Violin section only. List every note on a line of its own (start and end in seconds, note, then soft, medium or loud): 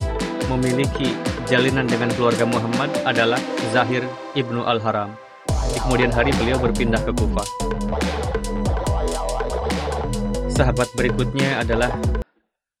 0.11 0.18 A4 medium
0.20 0.29 E4 medium
0.32 0.39 E4 medium
0.41 0.50 B4 medium
0.53 0.60 E4 medium
0.63 0.71 E4 medium
0.74 0.81 B4 medium
0.84 0.92 E4 medium
0.95 1.03 E4 medium
1.16 1.24 E4 medium
1.26 1.35 C5 medium
1.37 1.45 E4 medium
1.47 1.56 B4 medium
1.58 1.66 E4 medium
1.68 1.77 E4 medium
1.80 1.87 A4 medium
1.89 1.98 E4 medium
2.01 2.08 E4 medium
2.10 2.19 C5 loud
2.22 2.29 C4 medium
2.32 2.40 C4 medium
2.43 2.50 C5 medium
2.53 2.61 C4 medium
2.64 2.72 C4 medium
2.85 2.93 C4 medium
2.95 3.04 D5 medium
3.06 3.14 C4 medium
3.16 3.25 C5 loud
3.27 3.35 C4 medium
3.37 3.46 C4 medium
3.49 3.56 B4 medium
3.59 3.67 C4 medium
3.70 3.77 C4 medium